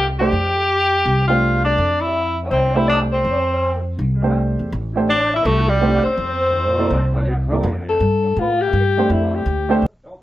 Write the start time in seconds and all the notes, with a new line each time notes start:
Already playing: C2
0.19 A3 D4 G4 C5 G5
0.32 F2
1.05 C2
1.27 A3 D4 F4 G4 C5 F5
1.64 D4 D5
1.78 F2
2.01 E4 E5
2.51 C2 C4 C5
2.75 A3 D4 E4 G4 C5 E5
2.88 D4 D5
3.12 C4 C5
3.25 F2
3.99 C2
4.22 A3 D4 G4 C5
4.59 E2
4.72 A1
4.96 A3 D4 G4 C5
5.09 D4 D5
5.34 E4 E5
5.44 C2 A3 A4
5.67 G3 G4
5.80 A3 D4 G4 C5
6.03 C4 C5, muted upright bass stroke
6.17 F2
6.78 A#3 E4 A4 D5
6.90 C2
7.51 G2 A#3 E4 A4 D5
7.63 F2
7.89 A4
8.00 G2
8.36 A2 F4
8.61 G4
8.73 G2
8.97 A3 D4 G4 C5
9.10 F2 E4
9.35 G4
9.46 D2
9.69 A3 D4 G4 C5
9.82 C2